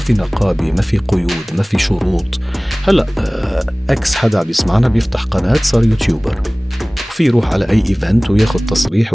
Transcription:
0.00 0.58 F#1 loud
0.06 closed hi-hat medium
0.15 closed hi-hat soft
0.24 snare soft
0.33 kick loud
0.41 closed hi-hat medium
0.59 1.29 B1 loud
0.59 kick loud
0.77 closed hi-hat medium
1.12 kick medium
1.12 closed hi-hat medium
1.30 clap loud
1.48 closed hi-hat medium
1.57 closed hi-hat soft
1.75 kick loud
1.84 closed hi-hat medium
2.01 2.71 B1 loud
2.01 kick loud
2.19 closed hi-hat medium
2.54 kick medium
2.54 closed hi-hat medium
2.72 3.42 F#1 loud
2.72 clap loud
2.90 closed hi-hat medium
2.99 closed hi-hat soft
3.08 snare soft
3.17 kick loud
3.26 closed hi-hat medium
3.43 4.13 B1 loud
3.43 kick loud
3.61 closed hi-hat medium
3.96 kick medium
3.96 closed hi-hat medium
4.14 clap loud
4.32 closed hi-hat medium
4.41 closed hi-hat soft
4.59 kick loud
4.68 closed hi-hat medium
4.85 5.55 B1 loud
4.85 kick loud
5.03 closed hi-hat medium
5.38 kick medium
5.38 closed hi-hat medium
5.56 6.26 F#1 loud
5.56 clap loud
5.74 closed hi-hat medium
5.83 closed hi-hat soft
5.92 snare soft
6.01 kick loud
6.09 closed hi-hat medium
6.27 6.97 B1 loud
6.27 kick loud
6.45 snare medium
6.45 closed hi-hat medium
6.72 clap soft
6.80 kick medium
6.80 snare medium
6.80 closed hi-hat medium
6.98 clap loud
7.16 closed hi-hat medium
7.25 closed hi-hat soft
7.43 7.68 A1 medium
7.43 kick medium
7.51 kick medium
7.51 snare soft
7.51 closed hi-hat medium
7.69 8.39 B1 loud
7.69 8.88 B3 medium
7.69 kick loud
7.87 closed hi-hat medium
7.95 8.88 D4 medium
8.20 8.88 F#4 medium
8.20 kick medium
8.20 closed hi-hat medium
8.37 8.88 F#1 medium
8.37 8.88 D5 medium
8.37 clap loud
8.58 closed hi-hat medium
8.67 closed hi-hat soft
8.76 snare soft
8.85 kick loud

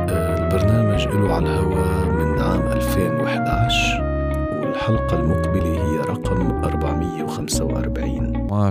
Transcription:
0.00 0.12 C#3 medium
0.00 0.12 C4 medium
0.00 0.12 D#4 medium
0.00 0.12 F4 medium
0.06 1.36 E3 medium
0.06 1.38 F#4 medium
0.06 1.38 G#4 medium
0.06 0.14 D#5 medium
0.11 0.72 E2 loud
0.11 1.37 D#3 medium
0.11 1.38 F#3 medium
0.11 1.38 F#4 medium
0.11 1.38 G#4 medium
0.11 0.63 E5 loud
0.29 0.40 D#4 medium
0.44 muted clean electric guitar stroke soft
0.62 0.73 D#4 medium
0.62 1.11 D#5 loud
0.76 muted fingered electric bass stroke soft
0.93 1.07 C#2 medium
0.93 1.05 B3 medium
1.08 1.40 B4 medium
1.08 muted clean electric guitar stroke soft
1.26 1.39 A#1 medium
1.26 1.37 C#4 medium
1.38 1.70 D#2 loud
1.38 2.35 D#3 medium
1.38 2.36 D#3 medium
1.38 2.35 D4 medium
1.38 2.36 D4 medium
1.38 2.35 F4 medium
1.38 2.37 F4 medium
1.38 2.35 G4 medium
1.38 2.37 G4 medium
1.38 1.70 A#4 medium
1.72 2.33 D#2 medium
1.72 1.86 D4 medium
1.72 2.03 A#4 medium
2.04 2.18 A#3 medium
2.04 2.58 B4 medium
2.35 2.97 B1 medium
2.35 3.94 B2 medium
2.35 3.96 B2 medium
2.35 3.96 A#3 medium
2.35 3.94 A#3 medium
2.35 2.44 C#4 soft
2.35 3.96 D#4 medium
2.35 3.96 C#5 medium
2.35 muted clean electric guitar stroke soft
2.44 3.97 D#4 medium
2.55 2.66 D#4 medium
2.55 3.34 C#5 medium
2.87 2.98 C#4 medium
3.02 muted clean electric guitar stroke soft
3.20 3.31 C#4 medium
3.34 3.47 A#3 medium
3.34 4.01 F5 loud
3.52 3.65 A#1 medium
3.66 3.95 G#1 medium
3.66 muted clean electric guitar stroke soft
3.84 3.95 B3 medium
3.97 4.44 C#2 medium
3.97 5.24 C#4 medium
3.97 5.24 D#4 soft
3.97 5.25 F4 medium
3.97 4.65 D#5 medium
3.97 5.25 D#5 medium
4.31 4.45 D#4 medium
4.49 muted fingered electric bass stroke soft
4.63 4.77 C4 medium
4.63 5.27 C#5 medium
4.81 muted fingered electric bass stroke soft
4.95 5.28 C2 medium
4.95 muted clean electric guitar stroke soft
5.12 5.24 F4 medium
5.26 5.57 E2 medium
5.26 6.52 E3 medium
5.26 6.53 D#4 medium
5.26 6.54 F#4 medium
5.26 6.54 G#4 medium
5.26 5.79 C#5 medium
5.45 5.56 D#4 medium
5.59 5.89 E2 medium
5.59 muted clean electric guitar stroke soft
5.77 5.88 D#4 medium
5.77 6.10 B4 medium
6.09 6.21 B3 medium
6.24 6.53 A#1 medium
6.24 6.45 B4 medium
6.24 muted clean electric guitar stroke soft
6.41 6.52 C#4 medium
6.41 7.39 G4 medium
6.56 7.02 D#2 loud
6.56 7.53 D#3 medium
6.56 7.53 D4 medium
6.56 7.53 F4 medium
6.56 7.53 G4 medium
6.87 7.02 D4 medium
7.07 muted fingered electric bass stroke soft
7.20 7.34 A#3 medium
7.39 muted fingered electric bass stroke soft
7.52 8.13 B1 medium
7.52 8.49 A#3 medium
7.52 8.49 B3 medium
7.52 8.49 D#4 medium
7.52 8.49 C#5 medium
7.52 muted clean electric guitar stroke soft
7.70 7.81 D#4 medium
8.03 8.14 C#4 medium
8.16 8.47 A#1 medium
8.16 muted clean electric guitar stroke soft
8.35 8.46 C#4 medium

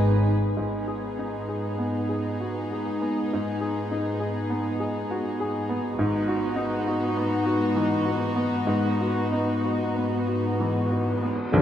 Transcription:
0.00 0.33 G#1 medium
0.00 0.32 G#2 medium
0.00 0.53 G#2 medium
0.00 0.57 D#3 soft
0.00 0.37 B3 medium
0.00 0.33 D#4 medium
0.00 0.37 B4 medium
0.57 1.46 G#1 soft
0.57 5.93 G#2 soft
0.57 3.27 G#2 soft
0.57 5.93 B3 soft
0.57 5.93 D#4 soft
0.57 5.93 G#4 soft
0.87 1.37 G#4 soft
1.19 1.68 D#4 soft
1.48 1.98 G#4 soft
1.79 2.28 B3 soft
2.09 2.59 G#4 soft
2.40 2.71 F#4 soft
2.71 3.20 G#4 soft
3.02 3.49 B3 soft
3.33 5.94 G#2 soft
3.61 4.08 G#4 soft
3.91 4.39 D#4 soft
4.19 4.68 G#4 soft
4.50 4.98 B3 soft
4.80 5.27 G#4 soft
5.11 5.39 F#4 soft
5.40 5.86 G#4 soft
5.69 5.98 B3 soft
5.97 6.82 G#1 medium
5.97 11.27 G#2 soft
5.97 8.64 G#2 medium
5.97 11.27 B3 medium
5.97 11.27 D#4 medium
5.97 11.32 F#4 soft
6.28 6.75 F#4 soft
6.56 7.03 D#4 soft
6.87 7.34 F#4 soft
7.17 7.64 B3 soft
7.46 7.93 F#4 soft
7.75 8.05 E3 soft
8.05 8.55 F#4 soft
8.36 8.86 B3 soft
8.67 11.47 G#2 soft
9.01 9.51 F#4 soft
9.32 9.82 D#4 soft
9.64 10.14 F#4 soft
9.96 10.46 B3 soft
10.27 10.77 F#4 soft
10.60 10.90 E3 soft
10.91 11.40 F#4 soft
11.23 11.53 B3 soft
11.52 11.62 B1 medium
11.52 11.62 D3 medium
11.52 11.62 F#3 medium
11.52 11.62 D4 medium
11.52 tam-tam medium

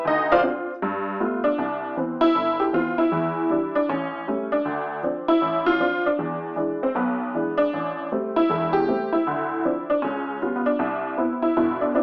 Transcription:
0.05 0.38 D2 medium
0.05 0.30 D#4 medium
0.05 0.30 D#5 medium
0.32 0.40 F4 medium
0.32 0.39 C5 medium
0.32 0.39 D5 medium
0.32 0.39 F5 loud
0.43 0.69 C4 medium
0.43 0.69 D4 soft
0.43 0.70 F4 medium
0.82 1.15 G2 medium
1.20 1.46 G3 medium
1.20 1.46 A3 soft
1.20 1.46 B3 soft
1.20 1.47 F4 medium
1.44 1.92 D4 medium
1.58 1.91 C2 medium
1.97 2.23 E3 soft
1.97 2.23 B3 soft
1.97 2.23 C4 medium
2.21 2.61 E4 loud
2.35 2.68 G1 medium
2.60 2.72 G4 medium
2.73 2.99 E3 soft
2.73 2.99 B3 soft
2.73 2.99 C4 medium
2.73 2.97 F4 medium
2.98 3.77 E4 medium
3.12 3.45 E2 medium
3.12 3.45 E3 medium
3.50 3.76 E3 soft
3.50 3.76 G3 soft
3.50 3.74 D4 medium
3.75 3.88 D4 medium
3.89 4.22 A1 medium
3.89 4.27 C#4 medium
4.28 4.53 G3 soft
4.28 4.53 A3 soft
4.28 4.54 C#4 medium
4.52 5.00 D4 medium
4.65 4.98 D2 medium
5.03 5.29 F3 soft
5.03 5.30 C4 soft
5.03 5.30 D4 medium
5.28 5.68 E4 medium
5.41 5.75 A1 medium
5.66 6.06 F4 loud
5.80 6.06 F3 soft
5.80 6.06 C4 soft
5.80 6.05 D4 medium
6.06 6.56 D4 medium
6.19 6.52 E2 medium
6.56 6.83 E3 soft
6.56 6.83 G#3 soft
6.56 6.83 D4 medium
6.83 6.95 C4 medium
6.95 7.28 B1 medium
6.95 7.61 B3 medium
7.34 7.60 E3 soft
7.34 7.60 G#3 soft
7.34 7.56 D4 medium
7.58 8.06 D4 medium
7.73 8.06 A1 medium
8.12 8.37 G3 soft
8.12 8.37 A3 soft
8.12 8.38 C4 medium
8.36 8.72 E4 medium
8.50 8.83 E1 medium
8.50 8.82 E2 medium
8.73 9.13 G4 loud
8.87 9.14 G3 soft
8.87 9.14 A3 soft
8.87 9.14 C4 soft
9.12 9.85 E4 medium
9.27 9.59 D2 medium
9.27 9.60 D3 medium
9.64 9.90 F3 soft
9.64 9.91 C4 soft
9.64 9.88 D4 medium
9.90 10.02 D4 medium
10.02 10.36 C#2 medium
10.02 10.41 C#4 medium
10.42 10.68 G3 soft
10.42 10.54 B3 soft
10.42 10.68 C#4 soft
10.42 10.68 F4 medium
10.56 10.65 B3 medium
10.66 11.14 D4 medium
10.79 11.12 C2 medium
11.18 11.44 B3 medium
11.18 11.44 C4 soft
11.18 11.41 E4 medium
11.42 11.55 E4 medium
11.57 11.90 G1 medium
11.57 11.90 B2 medium
11.57 11.82 E4 medium
11.81 11.94 D4 medium
11.94 12.02 B3 soft
11.94 12.02 C4 soft
11.94 12.00 D4 medium
11.94 12.02 E4 medium

